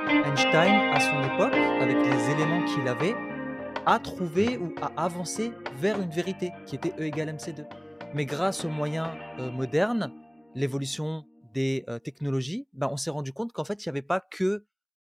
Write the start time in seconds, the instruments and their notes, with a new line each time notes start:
Already playing: clean electric guitar G#2 G3 C4, upright piano G#3 C4 D#4 G4 C5, analog synth pad A#4 C5 D#5 G5
0.06 picked electric bass G#1, clean electric guitar D4 D#4, cajon bass
0.36 clean electric guitar G3 C4, cajon bass
0.52 cajon slap
0.64 picked electric bass G#1, clean electric guitar C4 D#4, cajon bass
0.93 picked electric bass G#1, clean electric guitar C4, cajon slap
1.23 picked electric bass G1, clean electric guitar D#4, cajon bass
1.51 picked electric bass A#1, clean electric guitar A#2 D4, upright piano G#3 C4 D4 F4, analog synth pad G#4 D5 A#5, cajon bass
1.55 clean electric guitar D4, upright piano A#4
1.82 clean electric guitar A#3, cajon slap
1.98 clean electric guitar C4
2.11 clean electric guitar G#3, cajon slap
2.28 cajon slap
2.41 picked electric bass A#1, clean electric guitar C4, cajon bass
2.57 clean electric guitar D4, cajon slap
2.71 clean electric guitar G#3, cajon slap
2.99 picked electric bass A#1, clean electric guitar D4, cajon bass
3.16 cajon slap
3.29 picked electric bass D2, clean electric guitar C4, cajon slap
3.47 cajon slap
3.58 picked electric bass D#1, clean electric guitar D4, cajon slap
3.76 cajon slap
3.88 picked electric bass F#1, clean electric guitar C#4, cajon bass
4.17 clean electric guitar F3, cajon slap
4.34 picked electric bass F1, cajon slap
4.47 clean electric guitar C#4, cajon slap
4.64 cajon slap
4.77 picked electric bass F#1, clean electric guitar A#3, cajon bass
4.93 cajon slap
5.06 clean electric guitar C#4, cajon slap
5.35 picked electric bass G#1, clean electric guitar F3, cajon slap
5.52 cajon slap
5.64 clean electric guitar C#4, cajon slap
5.82 cajon slap
5.94 picked electric bass G1, clean electric guitar G2, cajon bass
6.10 cajon slap
6.24 picked electric bass G1, clean electric guitar G2 D4, cajon slap
6.53 clean electric guitar D#3, cajon slap
6.69 picked electric bass F1, cajon slap
6.83 clean electric guitar D4, cajon slap
7.00 cajon slap
7.12 picked electric bass G1, clean electric guitar A#3, cajon bass
7.28 cajon slap
7.42 clean electric guitar D4, cajon bass, cajon slap
7.71 picked electric bass G1, clean electric guitar D#3, cajon slap
7.88 cajon slap
8.00 picked electric bass A#1, clean electric guitar D4, cajon slap
8.17 cajon bass
8.30 picked electric bass D2, clean electric guitar A#3, cajon bass
8.46 cajon bass
8.54 clean electric guitar D#3
8.59 picked electric bass D#2, clean electric guitar A#3, cajon bass, cajon slap
8.67 clean electric guitar D4
8.72 clean electric guitar G4
9.00 clean electric guitar D#3
9.05 picked electric bass D#2, clean electric guitar A#3, cajon bass
9.13 clean electric guitar D4
9.18 clean electric guitar G4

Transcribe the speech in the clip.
Einstein, à son époque, avec les éléments qu'il avait, a trouvé mmh ou a avancé vers une vérité qui était E égale MC2. Mais grâce aux moyens modernes, l'évolution des technologies, ben, on s'est rendu compte qu'en fait, il n'y avait pas que